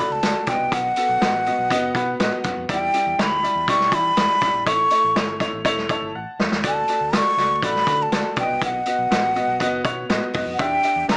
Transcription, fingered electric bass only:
0, 0, Header, 1, 2, 480
1, 0, Start_track
1, 0, Tempo, 493827
1, 699, Time_signature, 4, 2, 24, 8
1, 10855, End_track
2, 0, Start_track
2, 0, Title_t, "Fingered electric bass"
2, 0, Program_c, 0, 33
2, 101, Note_on_c, 0, 37, 80
2, 192, Note_off_c, 0, 37, 0
2, 224, Note_on_c, 0, 38, 82
2, 314, Note_off_c, 0, 38, 0
2, 457, Note_on_c, 0, 35, 93
2, 549, Note_off_c, 0, 35, 0
2, 583, Note_on_c, 0, 36, 78
2, 673, Note_off_c, 0, 36, 0
2, 701, Note_on_c, 0, 35, 93
2, 882, Note_off_c, 0, 35, 0
2, 1062, Note_on_c, 0, 35, 85
2, 1151, Note_off_c, 0, 35, 0
2, 1181, Note_on_c, 0, 33, 78
2, 1453, Note_off_c, 0, 33, 0
2, 1539, Note_on_c, 0, 35, 71
2, 1630, Note_off_c, 0, 35, 0
2, 1658, Note_on_c, 0, 30, 83
2, 1840, Note_off_c, 0, 30, 0
2, 1891, Note_on_c, 0, 47, 90
2, 2076, Note_off_c, 0, 47, 0
2, 2135, Note_on_c, 0, 45, 89
2, 2227, Note_off_c, 0, 45, 0
2, 2376, Note_on_c, 0, 42, 79
2, 2467, Note_off_c, 0, 42, 0
2, 2498, Note_on_c, 0, 41, 80
2, 2588, Note_off_c, 0, 41, 0
2, 2615, Note_on_c, 0, 40, 88
2, 2798, Note_off_c, 0, 40, 0
2, 2980, Note_on_c, 0, 40, 91
2, 3069, Note_off_c, 0, 40, 0
2, 3095, Note_on_c, 0, 38, 82
2, 3368, Note_off_c, 0, 38, 0
2, 3455, Note_on_c, 0, 40, 80
2, 3546, Note_off_c, 0, 40, 0
2, 3574, Note_on_c, 0, 35, 89
2, 3808, Note_on_c, 0, 52, 91
2, 3822, Note_off_c, 0, 35, 0
2, 3992, Note_off_c, 0, 52, 0
2, 4053, Note_on_c, 0, 40, 85
2, 4145, Note_off_c, 0, 40, 0
2, 4294, Note_on_c, 0, 35, 86
2, 4385, Note_off_c, 0, 35, 0
2, 4410, Note_on_c, 0, 34, 94
2, 4502, Note_off_c, 0, 34, 0
2, 4532, Note_on_c, 0, 33, 92
2, 4715, Note_off_c, 0, 33, 0
2, 4902, Note_on_c, 0, 33, 81
2, 4990, Note_off_c, 0, 33, 0
2, 5016, Note_on_c, 0, 31, 78
2, 5288, Note_off_c, 0, 31, 0
2, 5374, Note_on_c, 0, 33, 68
2, 5465, Note_off_c, 0, 33, 0
2, 5493, Note_on_c, 0, 28, 87
2, 5766, Note_off_c, 0, 28, 0
2, 5853, Note_on_c, 0, 31, 79
2, 5944, Note_off_c, 0, 31, 0
2, 5977, Note_on_c, 0, 33, 91
2, 6067, Note_off_c, 0, 33, 0
2, 6213, Note_on_c, 0, 40, 81
2, 6304, Note_off_c, 0, 40, 0
2, 6338, Note_on_c, 0, 39, 76
2, 6427, Note_off_c, 0, 39, 0
2, 6450, Note_on_c, 0, 38, 88
2, 6634, Note_off_c, 0, 38, 0
2, 6811, Note_on_c, 0, 38, 84
2, 6994, Note_off_c, 0, 38, 0
2, 7166, Note_on_c, 0, 37, 73
2, 7260, Note_off_c, 0, 37, 0
2, 7292, Note_on_c, 0, 38, 83
2, 7384, Note_off_c, 0, 38, 0
2, 7409, Note_on_c, 0, 33, 87
2, 7593, Note_off_c, 0, 33, 0
2, 7647, Note_on_c, 0, 50, 94
2, 7832, Note_off_c, 0, 50, 0
2, 7890, Note_on_c, 0, 38, 90
2, 7983, Note_off_c, 0, 38, 0
2, 8132, Note_on_c, 0, 35, 88
2, 8224, Note_off_c, 0, 35, 0
2, 8257, Note_on_c, 0, 36, 81
2, 8347, Note_off_c, 0, 36, 0
2, 8374, Note_on_c, 0, 35, 89
2, 8557, Note_off_c, 0, 35, 0
2, 8734, Note_on_c, 0, 35, 83
2, 8825, Note_off_c, 0, 35, 0
2, 8851, Note_on_c, 0, 33, 81
2, 9127, Note_off_c, 0, 33, 0
2, 9210, Note_on_c, 0, 35, 74
2, 9303, Note_off_c, 0, 35, 0
2, 9336, Note_on_c, 0, 30, 80
2, 9519, Note_off_c, 0, 30, 0
2, 9569, Note_on_c, 0, 47, 95
2, 9754, Note_off_c, 0, 47, 0
2, 9813, Note_on_c, 0, 45, 87
2, 9906, Note_off_c, 0, 45, 0
2, 10054, Note_on_c, 0, 42, 84
2, 10146, Note_off_c, 0, 42, 0
2, 10167, Note_on_c, 0, 41, 83
2, 10262, Note_off_c, 0, 41, 0
2, 10299, Note_on_c, 0, 40, 90
2, 10481, Note_off_c, 0, 40, 0
2, 10653, Note_on_c, 0, 40, 88
2, 10747, Note_off_c, 0, 40, 0
2, 10774, Note_on_c, 0, 38, 78
2, 10855, Note_off_c, 0, 38, 0
2, 10855, End_track
0, 0, End_of_file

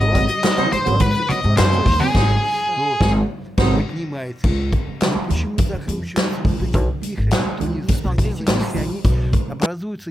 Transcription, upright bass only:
0, 0, Header, 1, 3, 480
1, 0, Start_track
1, 0, Tempo, 574163
1, 1797, Time_signature, 4, 2, 24, 8
1, 8076, End_track
2, 0, Start_track
2, 0, Title_t, "Upright bass"
2, 0, Program_c, 0, 32
2, 0, Note_on_c, 0, 32, 101
2, 199, Note_off_c, 0, 32, 0
2, 726, Note_on_c, 0, 32, 89
2, 828, Note_off_c, 0, 32, 0
2, 843, Note_on_c, 0, 44, 91
2, 946, Note_off_c, 0, 44, 0
2, 1206, Note_on_c, 0, 44, 97
2, 1307, Note_off_c, 0, 44, 0
2, 1324, Note_on_c, 0, 42, 92
2, 1529, Note_off_c, 0, 42, 0
2, 1554, Note_on_c, 0, 39, 90
2, 1659, Note_off_c, 0, 39, 0
2, 1796, Note_on_c, 0, 32, 105
2, 1959, Note_off_c, 0, 32, 0
2, 2515, Note_on_c, 0, 32, 107
2, 2677, Note_off_c, 0, 32, 0
2, 2992, Note_on_c, 0, 32, 109
2, 3155, Note_off_c, 0, 32, 0
2, 3713, Note_on_c, 0, 37, 91
2, 3921, Note_off_c, 0, 37, 0
2, 4432, Note_on_c, 0, 39, 82
2, 4536, Note_off_c, 0, 39, 0
2, 4914, Note_on_c, 0, 41, 91
2, 5017, Note_off_c, 0, 41, 0
2, 5392, Note_on_c, 0, 37, 75
2, 5497, Note_off_c, 0, 37, 0
2, 5516, Note_on_c, 0, 34, 78
2, 5637, Note_off_c, 0, 34, 0
2, 5637, Note_on_c, 0, 35, 90
2, 5740, Note_off_c, 0, 35, 0
2, 5998, Note_on_c, 0, 32, 83
2, 6101, Note_off_c, 0, 32, 0
2, 6361, Note_on_c, 0, 37, 71
2, 6464, Note_off_c, 0, 37, 0
2, 6723, Note_on_c, 0, 35, 74
2, 6929, Note_off_c, 0, 35, 0
2, 7084, Note_on_c, 0, 33, 85
2, 7187, Note_off_c, 0, 33, 0
2, 7322, Note_on_c, 0, 34, 80
2, 7426, Note_off_c, 0, 34, 0
2, 7562, Note_on_c, 0, 35, 91
2, 7771, Note_off_c, 0, 35, 0
2, 8076, End_track
3, 0, Start_track
3, 0, Title_t, "Muted upright bass strokes"
3, 606, Note_on_c, 9, 29, 46
3, 690, Note_off_c, 9, 29, 0
3, 1086, Note_on_c, 9, 29, 49
3, 1170, Note_off_c, 9, 29, 0
3, 4076, Note_on_c, 9, 29, 48
3, 4159, Note_off_c, 9, 29, 0
3, 4315, Note_on_c, 9, 29, 45
3, 4398, Note_off_c, 9, 29, 0
3, 4793, Note_on_c, 9, 29, 45
3, 4876, Note_off_c, 9, 29, 0
3, 6240, Note_on_c, 9, 29, 45
3, 6323, Note_off_c, 9, 29, 0
3, 6599, Note_on_c, 9, 29, 44
3, 6683, Note_off_c, 9, 29, 0
3, 7926, Note_on_c, 9, 29, 47
3, 8010, Note_off_c, 9, 29, 0
3, 8076, End_track
0, 0, End_of_file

